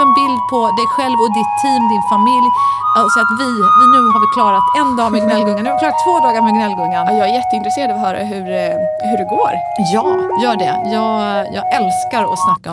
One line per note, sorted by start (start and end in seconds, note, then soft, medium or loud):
0.00 0.28 C#6 medium
0.26 0.51 B5 medium
0.52 0.80 A#5 medium
0.78 0.93 C#6 medium
0.92 1.04 B5 medium
1.04 1.30 A#5 medium
1.30 1.82 G#5 medium
1.81 2.05 A#5 medium
2.05 2.58 B5 medium
2.57 2.82 C#6 medium
2.82 3.10 D#6 medium
3.09 3.37 F6 medium
3.60 4.12 D#6 medium
4.10 4.38 C#6 medium
4.37 4.88 B5 medium
5.13 5.68 D#5 medium
5.66 5.94 F#5 medium
5.93 6.50 A#5 medium
6.49 6.77 G#5 medium
6.77 8.16 F#5 medium
8.46 8.96 D#5 medium
9.00 9.26 F#5 medium
9.27 9.53 G#5 medium
9.52 9.80 F5 medium
9.78 10.03 G5 medium
10.04 10.32 F#4 medium
10.30 10.43 A#5 medium
10.45 10.55 G#5 medium
10.56 10.83 F#5 medium
10.82 11.34 F5 medium
11.34 11.40 D#5 medium
11.60 12.12 F#5 medium
12.13 12.38 A#5 medium
12.39 12.58 C#6 medium